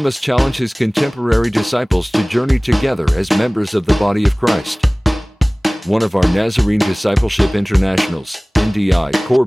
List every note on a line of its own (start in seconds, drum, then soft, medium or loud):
0.16 closed hi-hat medium
0.38 kick loud
0.38 snare medium
0.38 closed hi-hat medium
0.75 closed hi-hat medium
0.96 snare medium
0.96 closed hi-hat medium
1.32 kick medium
1.32 closed hi-hat medium
1.44 closed hi-hat medium
1.55 snare loud
1.55 closed hi-hat medium
1.91 kick medium
1.91 closed hi-hat medium
2.14 snare loud
2.14 closed hi-hat medium
2.32 snare soft
2.49 kick medium
2.49 closed hi-hat medium
2.72 kick loud
2.72 snare loud
2.72 closed hi-hat medium
3.08 kick loud
3.08 closed hi-hat medium
3.30 finger snap medium
3.30 snare loud
3.30 closed hi-hat medium
3.67 closed hi-hat medium
3.89 kick medium
3.89 snare loud
3.89 closed hi-hat medium
4.25 kick medium
4.25 closed hi-hat medium
4.47 finger snap loud
4.47 snare loud
4.47 closed hi-hat medium
4.66 snare soft
4.83 kick loud
4.83 closed hi-hat medium
5.06 kick loud
5.06 snare loud
5.06 closed hi-hat medium
5.41 kick loud
5.41 closed hi-hat medium
5.64 finger snap loud
5.64 snare loud
5.64 closed hi-hat medium
5.82 closed hi-hat soft
6.00 closed hi-hat medium
6.22 kick medium
6.22 snare loud
6.22 closed hi-hat medium
6.59 kick medium
6.59 closed hi-hat medium
6.80 finger snap loud
6.80 snare loud
6.80 closed hi-hat medium
7.16 kick loud
7.16 closed hi-hat medium
7.39 kick loud
7.39 snare loud
7.39 closed hi-hat medium
7.74 kick loud
7.74 closed hi-hat medium
7.97 finger snap medium
7.97 snare loud
7.97 closed hi-hat loud
8.34 closed hi-hat medium
8.55 kick medium
8.55 snare loud
8.55 closed hi-hat medium
8.92 kick medium
8.92 closed hi-hat medium
9.13 finger snap loud
9.13 snare loud
9.13 closed hi-hat loud
9.33 snare soft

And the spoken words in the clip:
must challenge his contemporary disciples to journey together as members of the body of Christ. One of our Nazarene Discipleship International's NDI core